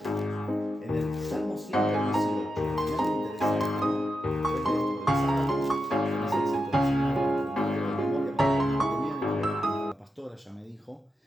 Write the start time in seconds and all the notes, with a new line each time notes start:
Already playing: G#4 D#5 G#5
0.05 G#1 G#2
0.48 G#3 C4 D#4
0.89 D#2 D#3
1.31 G#3 C4 D#4
1.73 G#1 G#2 C5 D#5 F#5
1.94 G#5
2.14 G#3 C4 D#4 A#5
2.56 D#2 D#3
2.78 C6
2.99 G#3 C4 D#4 A#5
3.40 G#1 G#2 C5 D#5 G#5
3.61 C6
3.82 G#3 C4 D#4 D#6
4.24 D#2 D#3
4.45 C#6
4.66 G#3 C4 D#4 C6
5.07 C#2 C#3 F5 G#5 C#6
5.28 A#5
5.49 G#3 C#4 F4 C6
5.70 C#6
5.91 G#1 G#2 C#5 F5 G#5
6.32 G#3 C#4 F4 A#5
6.53 G#5
6.73 C#2 C#3 C#5 F5 G#5
7.15 G#3 C#4 F4
7.56 G#1 G#2
7.98 G#3 C#4 F4
8.39 C#2 C#3 C#5 E5 A#5
8.60 C6
8.80 G#3 E4 G#4 C#6
9.22 G#1 G#2
9.43 E6
9.63 G#3 E4 G#4 D#6